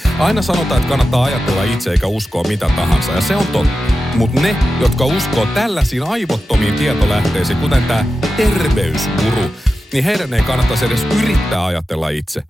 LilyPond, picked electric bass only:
\new Staff \with { instrumentName = "Picked electric bass" } { \clef bass \time 4/4 \key d \lydian \tempo 4 = 125 e,,8 e,,8 g,,8 e,,8 e,,8 g,,8 b,,8 r8 | r4. e,,8 b,,8 d,4 b,,8 | e,,8 e,,8 g,,8 e,,8 e,,8 g,,8 b,,8 r8 | r4. d,4 e,,4. |
e,,8 e,,8 g,,8 e,,8 e,,8 g,,8 b,,8 r8 | r4. e,,8 b,,8 d,4 b,,8 | }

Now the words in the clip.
Aina sanotaan, että kannattaa ajatella itse eikä uskoa mitä tahansa, ja se on totta. Mutta ne, jotka uskoo tällaisiin aivottomiin tietolähteisiin, kuten tämä terveysguru, niin heidän ei kannattaisi edes yrittää ajatella itse.